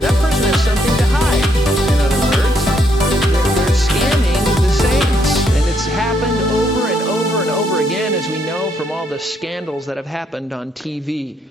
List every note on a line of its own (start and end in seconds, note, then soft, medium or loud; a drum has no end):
0.00 5.43 D3 medium
0.00 5.43 G3 medium
0.00 5.43 B3 medium
0.00 1.85 G4 loud
0.09 0.15 G4 medium
0.09 0.18 B4 medium
0.09 0.18 D5 medium
0.09 0.18 D5 loud
0.09 kick loud
0.09 closed hi-hat loud
0.09 tambourine medium
0.20 0.29 G4 medium
0.20 closed hi-hat soft
0.20 tambourine soft
0.31 0.41 G1 medium
0.31 0.40 G4 medium
0.31 0.37 D5 medium
0.31 open hi-hat loud
0.31 ride medium
0.43 0.52 G1 medium
0.43 0.51 G4 medium
0.43 0.49 G4 medium
0.43 0.51 G4 medium
0.43 closed hi-hat soft
0.43 tambourine medium
0.54 0.62 G4 medium
0.54 0.63 E5 loud
0.54 0.63 E5 medium
0.54 kick loud
0.54 clap loud
0.54 closed hi-hat loud
0.54 tambourine medium
0.65 0.74 G4 medium
0.65 0.71 D5 medium
0.65 closed hi-hat soft
0.65 tambourine soft
0.76 0.85 G1 loud
0.76 0.82 G4 medium
0.76 0.85 G4 medium
0.76 open hi-hat medium
0.76 ride medium
0.87 0.97 G1 medium
0.87 0.96 B4 medium
0.87 0.96 D5 medium
0.87 closed hi-hat soft
0.87 mid tom medium
0.87 tambourine medium
0.99 1.07 G4 medium
0.99 1.05 D5 medium
0.99 kick loud
0.99 closed hi-hat loud
0.99 tambourine medium
1.09 1.18 G4 medium
1.09 1.16 G4 medium
1.09 1.19 G4 medium
1.09 mid tom medium
1.09 tambourine soft
1.21 1.30 G1 loud
1.21 1.30 G4 medium
1.21 1.30 B4 loud
1.21 kick medium
1.21 open hi-hat loud
1.21 ride medium
1.32 1.41 G1 medium
1.32 1.41 G4 medium
1.32 1.38 D5 medium
1.32 closed hi-hat soft
1.32 tambourine medium
1.43 1.49 G4 medium
1.43 1.52 G4 medium
1.43 kick loud
1.43 clap loud
1.43 closed hi-hat loud
1.55 1.63 G4 medium
1.55 1.63 B4 medium
1.55 1.63 B4 loud
1.55 closed hi-hat soft
1.55 mid tom medium
1.55 tambourine soft
1.66 1.75 G2 loud
1.66 1.74 G4 medium
1.66 1.75 G4 medium
1.66 1.72 D5 medium
1.66 open hi-hat medium
1.66 ride medium
1.76 1.86 G1 medium
1.76 1.83 G4 medium
1.76 1.86 G4 medium
1.76 closed hi-hat soft
1.76 tambourine medium
1.88 5.43 F4 medium
1.88 1.97 B4 medium
1.88 1.97 D5 loud
1.88 kick loud
1.88 closed hi-hat loud
1.88 tambourine medium
1.99 2.08 G4 medium
1.99 2.05 D5 medium
1.99 closed hi-hat soft
1.99 tambourine soft
2.11 2.20 G1 medium
2.11 2.19 G4 medium
2.11 2.17 G4 medium
2.11 2.19 G4 medium
2.11 open hi-hat loud
2.11 ride medium
2.22 2.31 G1 medium
2.22 2.30 G4 medium
2.22 2.30 E5 medium
2.22 2.31 E5 medium
2.22 closed hi-hat soft
2.22 tambourine medium
2.33 2.42 G4 medium
2.33 2.39 D5 medium
2.33 kick loud
2.33 clap loud
2.33 closed hi-hat loud
2.33 tambourine medium
2.44 2.50 G4 medium
2.44 2.53 B4 medium
2.44 2.53 G5 medium
2.44 closed hi-hat soft
2.44 tambourine soft
2.55 2.64 G1 loud
2.55 2.64 G4 medium
2.55 open hi-hat medium
2.55 ride medium
2.67 2.76 G1 medium
2.67 2.75 G4 medium
2.67 2.73 D5 medium
2.67 2.75 E5 loud
2.67 closed hi-hat soft
2.67 mid tom medium
2.67 tambourine medium
2.78 2.86 G4 medium
2.78 2.84 G4 medium
2.78 2.86 G4 medium
2.78 kick loud
2.78 closed hi-hat loud
2.78 tambourine medium
2.89 2.98 G4 medium
2.89 tambourine soft
3.00 3.09 G1 loud
3.00 3.09 B4 medium
3.00 3.09 D5 loud
3.00 3.06 D5 medium
3.00 3.09 D5 loud
3.00 open hi-hat loud
3.00 ride medium
3.10 3.20 G1 medium
3.10 3.17 G4 medium
3.10 3.20 G4 medium
3.10 closed hi-hat soft
3.10 tambourine medium
3.23 3.31 G4 medium
3.23 kick loud
3.23 clap loud
3.23 closed hi-hat medium
3.23 tambourine medium
3.34 3.42 G4 medium
3.34 3.42 B4 loud
3.34 3.42 B4 medium
3.34 3.40 D5 medium
3.34 closed hi-hat soft
3.34 tambourine soft
3.45 3.54 G2 loud
3.45 3.51 G4 medium
3.45 3.54 G4 medium
3.45 open hi-hat medium
3.45 ride medium
3.56 3.65 G1 medium
3.56 3.65 G4 medium
3.56 closed hi-hat soft
3.56 tambourine medium
3.67 3.76 G4 medium
3.67 3.76 B4 loud
3.67 3.76 B4 medium
3.67 3.73 D5 medium
3.67 kick loud
3.67 closed hi-hat loud
3.67 tambourine medium
3.78 3.84 G4 medium
3.78 3.87 G4 medium
3.78 closed hi-hat soft
3.78 tambourine soft
3.90 3.99 G1 medium
3.90 3.98 G4 medium
3.90 clap medium
3.90 open hi-hat loud
3.90 ride medium
4.01 4.10 G1 medium
4.01 4.10 G4 medium
4.01 4.07 D5 medium
4.01 closed hi-hat soft
4.01 tambourine medium
4.12 4.18 G4 medium
4.12 4.21 G4 medium
4.12 4.21 B4 loud
4.12 kick loud
4.12 clap loud
4.12 closed hi-hat loud
4.12 tambourine medium
4.23 4.32 G4 medium
4.23 closed hi-hat soft
4.23 tambourine soft
4.34 4.44 G1 loud
4.34 4.43 G4 medium
4.34 4.40 D5 medium
4.34 open hi-hat medium
4.34 ride medium
4.46 4.55 G1 medium
4.46 4.52 G4 medium
4.46 4.54 G4 medium
4.46 4.54 B4 medium
4.46 4.54 B4 loud
4.46 closed hi-hat soft
4.46 mid tom medium
4.46 tambourine medium
4.57 4.66 G4 medium
4.57 kick loud
4.57 closed hi-hat loud
4.57 tambourine medium
4.68 4.77 G4 medium
4.68 4.74 D5 medium
4.68 closed hi-hat soft
4.68 mid tom medium
4.68 tambourine soft
4.79 4.88 G1 loud
4.79 4.88 F4 medium
4.79 4.85 G4 medium
4.79 4.88 A4 loud
4.79 kick medium
4.79 open hi-hat loud
4.79 ride medium
4.90 5.00 G1 medium
4.90 4.99 G4 medium
4.90 closed hi-hat soft
4.90 tambourine medium
5.02 5.08 G3 loud
5.02 5.10 G4 medium
5.02 kick loud
5.02 clap loud
5.02 closed hi-hat loud
5.02 tambourine medium
5.13 5.22 G3 medium
5.13 5.22 B3 medium
5.13 5.21 G4 medium
5.13 5.22 G4 medium
5.13 closed hi-hat soft
5.13 mid tom medium
5.13 tambourine soft
5.24 5.33 G1 loud
5.24 5.33 D4 loud
5.24 5.33 G4 medium
5.24 open hi-hat medium
5.24 ride medium
5.35 5.44 G1 medium
5.35 5.41 G3 loud
5.35 5.44 G4 medium
5.35 closed hi-hat soft
5.35 tambourine medium
5.46 6.77 A1 loud
5.46 9.79 E3 medium
5.46 9.79 A3 medium
5.46 5.67 A3 medium
5.46 9.79 C4 medium
5.46 9.79 A4 medium
5.46 9.79 A4 loud
5.46 kick loud
5.46 crash medium